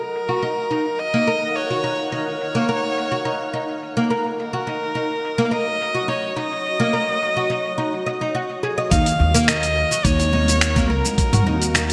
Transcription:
Already playing: ambient pad D#4 A#4 F5 F#5, kamancheh A#4
0.02 shaker
0.15 shaker
0.29 oud F#4, shaker
0.42 oud D#4, shaker
0.58 shaker
0.71 oud D#4, shaker
0.86 shaker
0.99 kamancheh D#5, shaker
1.14 oud A#3
1.27 oud A#4, shaker
1.43 shaker
1.55 kamancheh C#5, shaker
1.70 oud F#4, shaker
1.84 oud D#4, shaker
1.99 shaker
2.12 oud D#4, kamancheh C#5, shaker
2.28 shaker
2.41 shaker
2.55 oud A#3, shaker
2.69 oud A#4, shaker
2.84 shaker
2.97 shaker
3.12 oud F#4, shaker
3.25 oud D#4, shaker
3.41 shaker
3.53 oud D#4, shaker
3.69 shaker
3.82 shaker
3.97 oud A#3, shaker
4.10 oud A#4, shaker
4.26 shaker
4.38 ambient pad F#4 C#5 D#5, kamancheh A#4, shaker
4.53 oud F#4, shaker
4.67 oud D#4, shaker
4.83 shaker
4.95 oud D#4, shaker
5.11 shaker
5.25 shaker
5.38 oud A#3, shaker
5.45 kamancheh F5
5.51 oud A#4, kamancheh D#5, shaker
5.68 shaker
5.81 shaker
5.95 oud F#4, shaker
6.08 oud D#4, kamancheh C#5, shaker
6.24 shaker
6.36 oud D#4, kamancheh D#5, shaker
6.53 shaker
6.66 shaker
6.80 oud A#3, shaker
6.93 oud A#4, shaker
7.09 shaker
7.22 shaker
7.37 oud F#4, shaker
7.50 oud D#4, shaker
7.65 shaker
7.78 oud D#4, shaker
7.94 shaker
8.06 oud D#5, shaker
8.21 oud D#4, shaker
8.35 oud F#4, shaker
8.50 shaker
8.63 oud G#4, shaker
8.78 oud D#5, shaker
8.91 upright bass D#2, ambient pad D#4 F#4 A#4 F5, oud D#4, kamancheh F5, kick, closed hi-hat, shaker
9.06 closed hi-hat, shaker
9.19 upright bass D#2, high bongo
9.34 oud A#3, closed hi-hat, shaker
9.48 oud A#4, kamancheh D#5, finger snap, closed hi-hat, shaker
9.63 closed hi-hat, shaker
9.91 oud F#4, shaker
10.04 upright bass D#2, oud D#4, kamancheh C#5, kick, closed hi-hat, shaker
10.19 closed hi-hat, high bongo, shaker
10.32 oud D#4, high conga, low conga
10.48 closed hi-hat, high bongo, shaker
10.61 finger snap, closed hi-hat, shaker
10.76 oud A#3, kick, closed hi-hat, high bongo, high conga, low conga, shaker
10.90 upright bass C#2, kamancheh A#4, oud A#4
11.05 high bongo, low conga, shaker
11.18 ambient pad D#5, kick, closed hi-hat, shaker
11.33 upright bass G#2, oud F#4, closed hi-hat, low conga, shaker
11.46 upright bass D#2, oud D#4, high bongo, high conga
11.62 closed hi-hat, shaker
11.74 oud D#4, finger snap, closed hi-hat, shaker

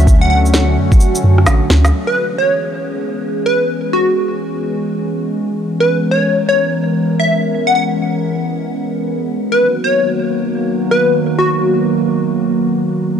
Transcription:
Already playing: 808-style bass D2, ambient pad D3 F#3 A3 C#4 F#4
0.07 kick, shaker
0.21 digital synth lead F#5
0.30 digital synth lead F#5
0.46 shaker
0.54 snare, shaker
0.77 808-style bass F#2
0.92 kick, shaker
1.00 shaker
1.15 shaker
1.24 808-style bass F#2
1.38 cross-stick
1.47 808-style bass A1, snare, shaker
1.70 808-style bass D2, snare
1.85 snare, shaker
1.92 ambient pad E3 G#3 B3 C#4 G#4
2.07 digital synth lead B4
2.38 digital synth lead C#5
3.46 digital synth lead B4
3.93 digital synth lead F#4
5.65 ambient pad A#4
5.80 digital synth lead B4
6.11 digital synth lead C#5
6.49 digital synth lead C#5
7.20 digital synth lead E5
7.67 digital synth lead F#5
7.75 digital synth lead F#5
9.38 ambient pad D#3 F#3 A#3 F#4
9.52 digital synth lead B4
9.84 digital synth lead C#5
10.91 digital synth lead B4
11.39 digital synth lead F#4
13.08 ambient pad D3 F#3 A3 C#4 F#4

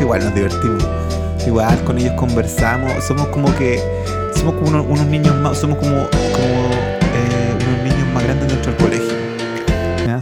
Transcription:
Already playing: fingered electric bass F1, steel-string acoustic guitar F2 C3 F3 A3 C4 F4, electric slide guitar B4
0.19 steel-string acoustic guitar F3 A3 C4 F4, electric slide guitar C5, closed hi-hat
0.49 steel-string acoustic guitar F3 A3 C4 F4, electric slide guitar A4, closed hi-hat
0.64 steel-string acoustic guitar F3 A3 C4 F4
0.79 fingered electric bass E1, steel-string acoustic guitar E2 B2 E3 G3 B3 E4, electric slide guitar G4, kick, closed hi-hat
1.09 steel-string acoustic guitar E3 G3 B3 E4, closed hi-hat
1.38 steel-string acoustic guitar E3 G3 B3 E4, closed hi-hat
1.54 steel-string acoustic guitar E3 G3 B3 E4
1.67 fingered electric bass E1, steel-string acoustic guitar E2 B2 E3 G3 B3 E4, kick, snare, closed hi-hat
1.98 steel-string acoustic guitar E3 G3 B3 E4, closed hi-hat
2.28 steel-string acoustic guitar E3 G3 B3 E4, closed hi-hat
2.43 steel-string acoustic guitar E3 G3 B3 E4
2.57 fingered electric bass F#1, steel-string acoustic guitar F#3 A3 D4 F#4, electric slide guitar E5, kick, closed hi-hat
2.86 steel-string acoustic guitar F#3 A3 D4, electric slide guitar D5, closed hi-hat
2.90 steel-string acoustic guitar F#4
3.17 steel-string acoustic guitar F#3 A3 D4 F#4, closed hi-hat
3.32 steel-string acoustic guitar A3 D4 F#4, electric slide guitar C5
3.46 fingered electric bass F#1, steel-string acoustic guitar F#3 A3 D4 F#4, electric slide guitar B4, kick, snare, closed hi-hat
3.76 steel-string acoustic guitar F#3 A3 D4 F#4, closed hi-hat
4.06 steel-string acoustic guitar F#3 A3 D4 F#4, electric slide guitar A4, closed hi-hat
4.20 steel-string acoustic guitar A3 D4 F#4
4.35 fingered electric bass F#1, steel-string acoustic guitar F#3 A3 D4 F#4, electric slide guitar F#4, kick, closed hi-hat
4.64 steel-string acoustic guitar F#3 A3 D4 F#4, closed hi-hat
4.94 steel-string acoustic guitar F#3 A3 D4 F#4, closed hi-hat
5.09 steel-string acoustic guitar A3 D4 F#4
5.23 fingered electric bass F#1, steel-string acoustic guitar F#3 A3 D4 F#4, electric slide guitar A4, snare, closed hi-hat
5.52 steel-string acoustic guitar F#3 A3 D4 F#4, closed hi-hat
5.81 steel-string acoustic guitar F#3 A3 D4 F#4, closed hi-hat
5.85 electric slide guitar A4
5.96 steel-string acoustic guitar A3 D4 F#4
6.11 fingered electric bass G1, steel-string acoustic guitar G2 D3 G3 B3 D4 G4, upright piano G4 B4 D5, electric slide guitar B4, kick, crash
6.42 steel-string acoustic guitar G3 B3 D4 G4, ride
6.72 steel-string acoustic guitar G3 B3 D4 G4, ride
7.01 fingered electric bass G1, steel-string acoustic guitar G2 D3 G3 B3 D4 G4, upright piano G4 B4 E5, electric slide guitar D5, kick, snare, ride
7.30 steel-string acoustic guitar G3 B3 D4 G4, ride
7.60 steel-string acoustic guitar G3 B3 D4 G4, ride
7.90 fingered electric bass A#1, steel-string acoustic guitar A#2 D3 A#3 D4 F4, upright piano F4 A#4 D5, electric slide guitar D5, kick, ride
8.19 fingered electric bass D2, steel-string acoustic guitar A#3 D4 F4, ride
8.49 steel-string acoustic guitar D3 A#3 D4 F4, ride
8.78 steel-string acoustic guitar A#2 D3 A#3 D4 F4, fingered electric bass A#2, upright piano F4 A#4 E5, electric slide guitar A#4, kick, snare, ride
9.07 steel-string acoustic guitar D3 A#3 D4 F4, ride
9.37 steel-string acoustic guitar A#3 D4 F4, electric slide guitar A#4, ride
9.66 fingered electric bass F1, steel-string acoustic guitar F2 C3 F3 A3 C4 F4, upright piano F4 A4 C5, electric slide guitar C5, kick, ride
9.97 steel-string acoustic guitar F3 A3 C4 F4, ride

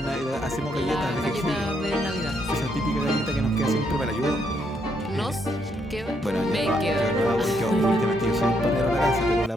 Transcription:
Already playing: harp A#2 F3 A#3 D4 F4, violin section F6
0.04 double bass section A#1, cello section A#2, viola section A#3 F4, violin section A#4 D5
0.13 cello section A#2, viola section A#3 F4, violin section F4 A#4 D#6
0.21 harp D3, violin section D6
0.28 cello section A#2, harp F3
0.32 harp A#3, viola section A#3 F4, violin section F4 A#4
0.38 double bass section D2, harp F4, violin section A#4 D5 A#5
0.42 cello section D3, viola section A#3 F4
0.51 cello section D3, viola section A#3 F4, violin section F4 A#4
0.60 double bass section D2, cello section D3, viola section A#3 F4, violin section D4 F4 C6
0.69 cello section D3, viola section A#3 F4, violin section F4 A#4
0.79 double bass section D2, cello section D3, viola section A#3 F4, violin section A#4 D5
0.88 cello section D3, viola section A#3 F4, violin section F4 A#4
0.96 double bass section D2, cello section D3, viola section A#3 F4, violin section D4 F4 A#5
1.07 cello section D3, viola section A#3 F4, violin section F4 A#4
1.15 double bass section D2, cello section D3, viola section A#3 F4, violin section A#4 D5 D6
1.26 cello section D3, viola section A#3 F4, violin section F4 A#4
1.37 harp D#3
1.41 harp G3, violin section F4 A#4
1.45 cello section D3, harp A#3, viola section A#3 F4
1.50 harp D#4, violin section D#6
1.55 double bass section D#2, cello section D#3
1.83 violin section F6
1.91 viola section A#3 D#4, violin section G4 A#4 G6
2.11 double bass section A#1, cello section A#2, violin section F6
2.40 violin section D#6
2.49 harp A2, viola section A#3 D#4, violin section G4 A#4 D6
2.56 harp G3
2.60 harp A3
2.65 harp D#4, violin section C6
2.70 double bass section A1, cello section A2
3.00 violin section D#6
3.06 viola section A3 D#4, violin section G4 C5 F6
3.27 double bass section A1, cello section A2, violin section D#6
3.57 violin section D6
3.64 harp D3, viola section A3 D#4, violin section G4 C5 C6
3.72 harp G3
3.76 harp A#3
3.81 double bass section D2, harp D4, violin section A#5
3.85 cello section D2
4.13 violin section D6
4.23 harp D3, viola section A#3 D4, violin section G4 D5 D#6
4.31 harp F#3
4.35 harp C4
4.40 harp D4
4.44 cello section D2, double bass section D2, violin section D6
4.63 violin section A5
4.84 harp G2, viola section C4 D4, violin section F#4 D5
4.91 harp G3
4.96 harp A#3
5.00 harp D4, violin section G5
5.05 double bass section G1, cello section G2
5.45 viola section A#3 D4, violin section G4 D5
5.67 double bass section D2, cello section D2
6.07 viola section A#3 D4, violin section G4 D5
6.26 double bass section G1, harp G2, cello section A#3, french horn section D4 G4, violin section A#4 A#5, clarinet A#4
6.37 harp D3, violin section G5
6.46 harp G3, violin section A#5
6.56 harp D4, cello section D4, clarinet D5, violin section D5 G5
6.65 bassoon G3, cello section D#4, oboe D5, clarinet D#5, violin section D#5 A#5, flute section G5
6.76 harp D4, violin section G5
6.85 cello section D4, viola section A#4, clarinet D5, harp D5, violin section D5 A#5
6.96 harp G5, violin section G5
7.04 harp G4, violin section A#5
7.15 cello section C4, harp D4, clarinet C5, violin section C5 G5
7.23 harp G3, bassoon G3, cello section A#3, clarinet A#4, violin section A#4 A#5, oboe D5, flute section G5
7.33 harp D3, violin section G5
7.44 double bass section A#1, harp A#2, cello section G3, viola section G4, violin section G4 A#5, clarinet G4
7.53 harp A#3, violin section G5
7.63 harp G3, cello section A3, clarinet A4, violin section A4 A#5
7.72 harp D4, violin section G5
7.82 bassoon G3, harp G4, oboe D5, flute section G5, violin section A#5
7.93 harp D4, violin section G5
8.02 cello section G3, violin section G4 A#5, clarinet G4, harp D5
8.12 violin section G5, harp G5
8.21 cello section A#3, harp G4, clarinet A#4, violin section A#4 A#5
8.30 harp D4, violin section G5
8.41 bassoon G3, harp G3, oboe D5, flute section G5, violin section A#5
8.51 harp A#3, violin section G5
8.60 harp A#2, french horn section A#3 F4, cello section D4, viola section F4, clarinet D5, violin section D5
8.70 harp A#3, violin section F5
8.78 harp F3, violin section D5
8.88 cello section F4, harp F4, clarinet F5, violin section F5
8.97 bassoon F3, cello section G4, violin section D5 G5, oboe F5, clarinet G5, flute section A#5
9.07 harp F4, violin section F5
9.16 cello section F4, violin section D5 F5, clarinet F5, harp F5
9.27 violin section F5, harp A#5
9.35 harp F4, violin section D5

